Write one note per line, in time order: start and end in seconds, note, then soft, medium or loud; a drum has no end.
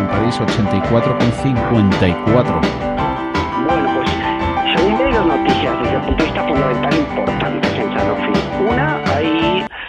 0.00 0.10 G2 medium
0.00 0.11 D3 medium
0.00 0.11 G3 soft
0.00 0.12 B3 soft
0.00 0.12 D4 soft
0.00 0.12 G4 medium
0.00 0.11 E5 medium
0.09 0.28 G2 medium
0.09 0.30 G2 medium
0.09 0.28 D3 medium
0.09 0.30 D3 medium
0.09 0.30 G3 medium
0.09 0.22 B4 loud
0.09 0.84 D5 medium
0.09 0.22 D5 medium
0.09 0.22 G5 loud
0.13 0.28 G1 loud
0.13 0.30 B3 medium
0.13 0.30 D4 medium
0.13 0.29 G4 medium
0.13 kick loud
0.13 closed hi-hat medium
0.29 0.45 G2 medium
0.29 0.46 D3 medium
0.29 0.46 G3 soft
0.29 0.47 B3 soft
0.29 0.48 D4 soft
0.29 0.48 G4 medium
0.29 0.40 B4 medium
0.29 0.40 D5 medium
0.29 0.40 G5 medium
0.29 muted upright bass stroke medium
0.29 closed hi-hat medium
0.46 0.64 B1 loud
0.46 0.63 G2 medium
0.46 0.64 E3 medium
0.46 0.66 G3 medium
0.46 0.66 B3 medium
0.46 0.66 D4 medium
0.46 0.65 G4 medium
0.46 0.58 B4 medium
0.46 0.58 D5 medium
0.46 0.58 G5 medium
0.46 snare loud
0.46 closed hi-hat medium
0.64 0.81 G2 medium
0.64 0.82 D3 medium
0.64 0.84 B3 medium
0.64 0.84 D4 medium
0.64 0.84 G4 medium
0.64 0.76 B4 medium
0.64 0.76 D5 medium
0.64 0.76 G5 loud
0.64 muted upright bass stroke medium
0.64 closed hi-hat medium
0.69 0.84 G3 medium
0.80 0.99 G2 medium
0.80 0.99 D3 medium
0.80 0.94 B4 medium
0.80 0.94 D5 medium
0.80 1.00 E5 medium
0.80 0.94 G5 loud
0.84 1.00 D2 medium
0.84 1.02 G2 medium
0.84 1.02 D3 medium
0.84 1.02 G3 medium
0.84 1.02 B3 medium
0.84 1.01 D4 medium
0.84 1.00 G4 medium
0.84 kick loud
0.84 snare soft
0.84 closed hi-hat medium
1.00 1.18 D2 medium
1.00 1.17 G2 medium
1.00 1.17 D3 loud
1.00 1.19 B3 soft
1.00 1.20 D4 medium
1.00 1.20 G4 medium
1.00 1.12 B4 medium
1.00 1.15 D5 medium
1.00 1.12 D5 medium
1.00 1.12 F5 medium
1.00 closed hi-hat medium
1.04 1.18 G3 soft
1.17 1.35 B1 medium
1.17 1.35 G2 medium
1.17 1.36 E3 medium
1.17 1.38 G3 medium
1.17 1.38 B3 medium
1.17 1.30 B4 medium
1.17 1.68 D5 medium
1.17 1.30 D5 medium
1.17 1.30 G5 medium
1.17 snare loud
1.17 closed hi-hat loud
1.21 1.37 D4 medium
1.21 1.36 G4 medium
1.37 1.54 G2 medium
1.37 1.54 D3 medium
1.37 1.56 G3 soft
1.37 1.56 B3 medium
1.37 1.56 D4 soft
1.37 1.55 G4 medium
1.37 1.48 B4 medium
1.37 1.48 D5 medium
1.37 1.48 G5 medium
1.37 muted upright bass stroke medium
1.37 kick medium
1.37 closed hi-hat medium
1.55 1.71 B1 loud
1.55 1.71 G2 medium
1.55 1.73 G2 medium
1.55 1.71 D3 loud
1.55 1.74 D3 medium
1.55 1.74 G3 medium
1.55 1.74 B3 medium
1.55 1.74 D4 medium
1.55 1.72 G4 medium
1.55 1.66 B4 loud
1.55 1.66 D5 medium
1.55 1.66 G5 loud
1.55 kick loud
1.55 closed hi-hat medium
1.73 1.89 G2 medium
1.73 1.89 D3 medium
1.73 1.90 G3 soft
1.73 1.91 B3 medium
1.73 1.92 D4 medium
1.73 1.91 G4 medium
1.73 1.84 B4 medium
1.73 1.84 D5 medium
1.73 1.84 G5 loud
1.73 muted upright bass stroke medium
1.73 closed hi-hat medium
1.90 2.07 G1 medium
1.90 2.07 G2 medium
1.90 2.07 E3 medium
1.90 2.09 G3 medium
1.90 2.09 B3 medium
1.90 2.09 D4 medium
1.90 2.08 G4 medium
1.90 2.02 B4 medium
1.90 2.02 D5 medium
1.90 2.02 A5 loud
1.90 snare loud
1.90 closed hi-hat loud
2.08 2.25 G2 medium
2.08 2.25 D3 medium
2.08 2.25 G3 medium
2.08 2.26 B3 medium
2.08 2.26 D4 medium
2.08 2.26 G4 medium
2.08 2.20 B4 medium
2.08 2.20 D5 medium
2.08 2.20 F5 medium
2.08 muted upright bass stroke medium
2.08 closed hi-hat medium
2.25 2.42 G1 medium
2.25 2.44 G2 loud
2.25 2.43 G2 medium
2.25 2.44 D3 loud
2.25 2.43 D3 medium
2.25 2.45 G3 medium
2.25 2.45 B3 loud
2.25 2.44 D4 loud
2.25 2.43 G4 loud
2.25 2.38 B4 loud
2.25 2.38 D5 medium
2.25 2.38 E5 loud
2.25 kick loud
2.25 closed hi-hat medium
2.44 2.60 G2 medium
2.44 2.61 D3 medium
2.44 2.61 G3 medium
2.44 2.61 B3 medium
2.44 2.62 D4 medium
2.44 2.62 G4 medium
2.44 2.55 B4 medium
2.44 2.56 D5 medium
2.44 2.55 A5 loud
2.44 closed hi-hat medium
2.62 2.79 B1 medium
2.62 2.78 G2 medium
2.62 2.79 E3 loud
2.62 2.80 G3 medium
2.62 2.80 B3 medium
2.62 2.80 D4 medium
2.62 2.79 G4 medium
2.62 2.73 B4 medium
2.62 2.73 D5 medium
2.62 2.73 G5 medium
2.62 snare loud
2.62 closed hi-hat medium
2.80 2.96 G2 medium
2.80 2.97 D3 medium
2.80 2.99 G3 soft
2.80 2.99 B3 medium
2.80 2.99 D4 medium
2.80 2.98 G4 medium
2.80 2.91 B4 medium
2.80 2.91 D5 medium
2.80 2.91 G5 medium
2.80 muted upright bass stroke medium
2.80 kick medium
2.80 closed hi-hat medium
2.97 3.14 C2 loud
2.97 3.14 C3 medium
2.97 3.17 C3 medium
2.97 3.14 G3 loud
2.97 3.17 G3 medium
2.97 3.17 C4 medium
2.97 3.16 E4 medium
2.97 3.09 C5 medium
2.97 3.09 E5 medium
2.97 3.09 G5 loud
2.97 3.32 A5 loud
2.97 kick loud
2.97 closed hi-hat medium
3.01 3.15 G4 medium
3.15 3.32 C3 medium
3.15 3.32 G3 medium
3.15 3.33 C4 soft
3.15 3.34 E4 medium
3.15 3.34 G4 soft
3.15 3.27 C5 medium
3.15 3.27 E5 medium
3.15 3.27 A5 medium
3.15 muted upright bass stroke medium
3.15 closed hi-hat medium
3.33 3.50 E2 medium
3.33 3.50 C3 medium
3.33 3.52 G3 medium
3.33 3.50 A3 medium
3.33 3.52 C4 medium
3.33 3.52 E4 medium
3.33 3.51 G4 medium
3.33 3.45 C5 medium
3.33 3.45 E5 medium
3.33 3.45 A5 medium
3.33 3.51 B5 medium
3.33 snare loud
3.33 closed hi-hat medium
3.51 3.68 C3 medium
3.51 3.68 G3 medium
3.51 3.69 E4 soft
3.51 3.70 G4 medium
3.51 3.62 C5 medium
3.51 3.62 E5 medium
3.51 3.62 G5 medium
3.51 3.57 B5 loud
3.51 muted upright bass stroke medium
3.51 closed hi-hat medium
3.55 3.69 C4 soft
3.68 3.85 G2 medium
3.68 3.86 C3 medium
3.68 3.87 C3 medium
3.68 3.86 G3 medium
3.68 3.88 G3 medium
3.68 3.88 C4 medium
3.68 3.88 E4 loud
3.68 3.87 G4 medium
3.68 3.80 C5 loud
3.68 3.80 E5 medium
3.68 3.80 G5 loud
3.68 3.85 G5 loud
3.68 kick loud
3.68 closed hi-hat medium
3.87 4.03 G2 medium
3.87 4.03 C3 medium
3.87 4.04 G3 medium
3.87 4.05 C4 soft
3.87 4.06 E4 medium
3.87 4.06 G4 medium
3.87 3.98 C5 medium
3.87 3.98 E5 medium
3.87 4.24 G5 loud
3.87 3.98 A5 medium
3.87 closed hi-hat medium
4.05 4.21 E2 medium
4.05 4.21 C3 medium
4.05 4.23 G3 medium
4.05 4.22 A3 loud
4.05 4.24 C4 medium
4.05 4.23 E4 medium
4.05 4.22 G4 medium
4.05 4.16 C5 medium
4.05 4.16 E5 medium
4.05 4.16 A5 medium
4.05 snare loud
4.05 closed hi-hat medium
4.23 4.39 C3 medium
4.23 4.39 G3 medium
4.23 4.40 C4 soft
4.23 4.40 E4 soft
4.23 4.41 G4 medium
4.23 4.34 C5 medium
4.23 4.34 E5 medium
4.23 4.28 A5 loud
4.23 4.34 A5 medium
4.23 kick medium
4.23 closed hi-hat medium
4.39 4.57 E2 loud
4.39 4.59 C3 medium
4.39 4.57 C3 medium
4.39 4.59 G3 medium
4.39 4.58 G3 loud
4.39 4.59 C4 medium
4.39 4.59 E4 medium
4.39 4.58 G4 loud
4.39 4.52 C5 loud
4.39 4.52 E5 medium
4.39 4.57 A5 loud
4.39 4.52 A5 loud
4.39 kick loud
4.39 closed hi-hat medium
4.57 4.75 C3 medium
4.57 4.76 G3 medium
4.57 4.77 E4 soft
4.57 4.77 G4 medium
4.57 4.69 C5 medium
4.57 4.69 E5 medium
4.57 4.76 G5 loud
4.57 4.69 G5 medium
4.57 closed hi-hat medium
4.61 4.76 C4 soft
4.74 4.93 C2 medium
4.74 4.93 C3 medium
4.74 4.95 G3 medium
4.74 4.93 A3 medium
4.74 4.95 C4 medium
4.74 4.95 E4 medium
4.74 4.87 C5 medium
4.74 4.87 E5 medium
4.74 4.87 G5 medium
4.74 4.94 A5 medium
4.74 snare loud
4.74 closed hi-hat medium
4.79 4.93 G4 medium
4.93 5.11 C3 medium
4.93 5.12 G3 medium
4.93 5.13 E4 medium
4.93 5.13 G4 medium
4.93 5.05 C5 medium
4.93 5.05 E5 medium
4.93 5.12 G5 medium
4.93 5.05 A5 medium
4.93 closed hi-hat medium
4.97 5.13 C4 medium
5.11 5.28 C2 medium
5.11 5.29 C3 medium
5.11 5.31 C3 medium
5.11 5.29 G3 medium
5.11 5.31 G3 medium
5.11 5.32 C4 medium
5.11 5.31 E4 medium
5.11 5.29 G4 medium
5.11 5.23 C5 loud
5.11 5.23 E5 medium
5.11 5.23 G5 loud
5.11 5.28 A5 loud
5.11 kick loud
5.11 snare soft
5.11 closed hi-hat medium
5.29 5.46 C3 medium
5.29 5.47 G3 medium
5.29 5.47 C4 medium
5.29 5.47 E4 medium
5.29 5.48 G4 medium
5.29 5.41 C5 medium
5.29 5.41 E5 medium
5.29 5.46 G5 loud
5.29 5.41 A5 medium
5.29 muted upright bass stroke medium
5.29 closed hi-hat medium
5.47 5.64 F#1 loud
5.47 5.64 C3 medium
5.47 5.66 G3 medium
5.47 5.64 A3 loud
5.47 5.66 C4 medium
5.47 5.66 E4 medium
5.47 5.64 G4 medium
5.47 5.59 C5 medium
5.47 5.59 E5 medium
5.47 5.66 G5 loud
5.47 5.59 A5 medium
5.47 snare loud
5.47 closed hi-hat medium
5.66 5.82 C3 medium
5.66 5.82 G3 medium
5.66 5.84 C4 soft
5.66 5.84 E4 soft
5.66 5.84 G4 medium
5.66 5.77 C5 medium
5.66 5.83 E5 loud
5.66 5.77 E5 medium
5.66 5.77 G5 medium
5.66 kick medium
5.66 closed hi-hat medium
5.83 6.00 G1 loud
5.83 6.00 G2 medium
5.83 6.02 G2 medium
5.83 6.00 D3 loud
5.83 6.02 D3 medium
5.83 6.02 G3 medium
5.83 6.02 B3 medium
5.83 6.02 D4 medium
5.83 6.01 G4 medium
5.83 5.95 B4 medium
5.83 6.51 D5 medium
5.83 5.95 D5 medium
5.83 5.95 G5 loud
5.83 kick loud
5.83 closed hi-hat medium
6.01 6.18 G2 medium
6.01 6.18 D3 medium
6.01 6.19 G3 soft
6.01 6.20 B3 soft
6.01 6.20 D4 soft
6.01 6.20 G4 soft
6.01 6.13 B4 medium
6.01 6.13 D5 medium
6.01 6.13 E5 medium
6.01 muted upright bass stroke medium
6.01 closed hi-hat medium
6.19 6.36 B1 medium
6.19 6.36 G2 medium
6.19 6.36 E3 loud
6.19 6.38 G3 medium
6.19 6.38 B3 medium
6.19 6.37 D4 medium
6.19 6.36 G4 medium
6.19 6.30 B4 medium
6.19 6.30 D5 medium
6.19 6.30 G5 medium
6.19 snare loud
6.19 closed hi-hat medium
6.37 6.53 G2 medium
6.37 6.54 D3 medium
6.37 6.55 G3 medium
6.37 6.55 B3 medium
6.37 6.55 D4 medium
6.37 6.55 G4 medium
6.37 6.49 B4 medium
6.37 6.49 D5 medium
6.37 6.49 G5 loud
6.37 closed hi-hat medium
6.53 6.71 D2 medium
6.53 6.73 G2 medium
6.53 6.72 G2 medium
6.53 6.73 D3 medium
6.53 6.72 D3 loud
6.53 6.74 G3 medium
6.53 6.74 B3 medium
6.53 6.73 D4 medium
6.53 6.72 G4 medium
6.53 6.66 B4 loud
6.53 6.66 D5 medium
6.53 6.73 E5 medium
6.53 6.66 G5 loud
6.53 kick loud
6.53 closed hi-hat medium
6.70 6.89 D2 medium
6.70 6.90 G2 medium
6.70 6.90 D3 medium
6.70 6.91 D4 medium
6.70 6.91 G4 medium
6.70 6.86 D5 medium
6.70 closed hi-hat medium
6.74 6.90 G3 soft
6.74 6.90 B3 medium
6.74 6.85 B4 medium
6.74 6.85 D5 medium
6.74 6.85 G5 medium
6.88 7.07 B1 medium
6.88 7.07 G2 medium
6.88 7.08 E3 loud
6.88 7.09 G3 medium
6.88 7.09 B3 medium
6.88 7.39 D5 medium
6.88 7.02 D5 medium
6.88 snare loud
6.88 closed hi-hat medium
6.92 7.09 D4 medium
6.92 7.08 G4 medium
6.92 7.02 B4 medium
6.92 7.02 G5 medium
7.09 7.26 G2 medium
7.09 7.26 D3 medium
7.09 7.28 G3 soft
7.09 7.28 B3 soft
7.09 7.28 D4 medium
7.09 7.27 G4 medium
7.09 7.20 B4 medium
7.09 7.20 D5 medium
7.09 7.20 G5 medium
7.09 kick medium
7.09 closed hi-hat medium
7.27 7.42 B1 loud
7.27 7.43 G2 medium
7.27 7.46 G2 medium
7.27 7.43 D3 medium
7.27 7.46 D3 medium
7.27 7.46 G3 medium
7.27 7.46 B3 medium
7.27 7.45 D4 medium
7.27 7.44 G4 medium
7.27 7.38 B4 loud
7.27 7.38 D5 medium
7.27 7.38 G5 loud
7.27 kick loud
7.27 closed hi-hat medium
7.44 7.60 G2 medium
7.44 7.61 D3 medium
7.44 7.62 G3 soft
7.44 7.63 B3 soft
7.44 7.64 D4 medium
7.44 7.63 G4 medium
7.44 7.56 B4 medium
7.44 7.56 D5 medium
7.44 7.56 F5 medium
7.44 closed hi-hat medium
7.61 7.79 G1 medium
7.61 7.78 G2 medium
7.61 7.79 E3 medium
7.61 7.81 G3 medium
7.61 7.81 B3 medium
7.61 7.82 D4 medium
7.61 7.73 B4 medium
7.61 7.73 D5 medium
7.61 7.73 G5 loud
7.61 snare loud
7.61 closed hi-hat medium
7.66 7.81 G4 medium
7.79 7.96 G2 medium
7.79 7.97 D3 medium
7.79 7.99 D4 medium
7.79 7.99 G4 medium
7.79 7.91 B4 medium
7.79 7.91 D5 medium
7.79 7.91 G5 loud
7.79 closed hi-hat medium
7.83 7.99 G3 medium
7.83 8.00 B3 medium
7.97 8.14 G1 medium
7.97 8.14 G2 medium
7.97 8.17 G2 loud
7.97 8.14 D3 medium
7.97 8.17 D3 loud
7.97 8.17 G3 medium
7.97 8.18 B3 loud
7.97 8.17 D4 medium
7.97 8.09 B4 loud
7.97 8.09 D5 loud
7.97 8.09 G5 loud
7.97 kick loud
7.97 snare soft
7.97 closed hi-hat medium
8.01 8.16 G4 loud
8.15 8.33 G2 medium
8.15 8.33 D3 medium
8.15 8.35 B3 medium
8.15 8.35 D4 medium
8.15 8.35 G4 medium
8.15 8.26 B4 medium
8.15 8.26 D5 medium
8.15 8.27 F5 medium
8.15 closed hi-hat medium
8.19 8.34 G3 soft
8.32 8.50 C#2 medium
8.32 8.50 G2 medium
8.32 8.51 E3 medium
8.32 8.53 G3 medium
8.32 8.53 B3 medium
8.32 8.44 B4 medium
8.32 8.44 D5 medium
8.32 8.44 E5 medium
8.32 snare loud
8.32 closed hi-hat loud
8.37 8.52 D4 medium
8.37 8.52 G4 medium
8.50 8.68 G2 medium
8.50 8.68 D3 medium
8.50 8.70 B3 medium
8.50 8.69 D4 medium
8.50 8.70 G4 medium
8.50 8.62 B4 medium
8.50 8.62 D5 medium
8.50 8.62 G5 medium
8.50 muted upright bass stroke medium
8.50 kick medium
8.50 closed hi-hat medium
8.55 8.70 G3 soft
8.67 8.88 D3 medium
8.67 8.86 D3 medium
8.67 8.86 A3 medium
8.67 8.88 A3 medium
8.67 8.88 D4 medium
8.67 8.88 F#4 medium
8.67 8.80 A4 loud
8.67 8.80 D5 medium
8.67 9.02 F#5 loud
8.67 8.80 F#5 loud
8.67 kick loud
8.67 closed hi-hat medium
8.71 8.86 D2 loud
8.71 8.87 A4 medium
8.87 9.04 D3 medium
8.87 9.04 A3 medium
8.87 9.05 D4 soft
8.87 9.06 F#4 soft
8.87 8.99 A4 medium
8.87 9.06 A4 medium
8.87 8.99 D5 medium
8.87 8.99 F#5 medium
8.87 closed hi-hat medium
9.03 9.21 F#2 medium
9.03 9.22 D3 medium
9.03 9.23 A3 medium
9.03 9.22 B3 medium
9.03 9.24 D4 medium
9.03 9.23 F#4 medium
9.03 9.17 A4 medium
9.03 9.17 D5 medium
9.03 9.41 F#5 medium
9.03 9.17 F#5 medium
9.03 snare loud
9.03 closed hi-hat medium
9.08 9.22 A4 medium
9.23 9.40 D3 medium
9.23 9.40 A3 medium
9.23 9.41 D4 soft
9.23 9.41 F#4 medium
9.23 9.41 A4 medium
9.23 9.34 A4 medium
9.23 9.34 D5 medium
9.23 9.34 F#5 medium
9.23 muted upright bass stroke medium
9.23 closed hi-hat medium
9.39 9.57 A2 medium
9.39 9.59 D3 medium
9.39 9.57 D3 medium
9.39 9.58 A3 medium
9.39 9.60 A3 medium
9.39 9.60 D4 medium
9.39 9.59 F#4 medium
9.39 9.52 A4 medium
9.39 9.52 D5 medium
9.39 9.52 E5 loud
9.39 9.67 A5 loud
9.39 kick loud
9.39 snare soft
9.39 closed hi-hat medium
9.43 9.58 A4 medium
9.58 9.67 A2 medium
9.58 9.67 D3 medium
9.58 9.67 A3 medium
9.58 9.67 D4 soft
9.58 9.67 F#4 medium
9.58 9.67 A4 medium
9.58 9.67 D5 medium
9.58 9.67 E5 medium
9.58 closed hi-hat medium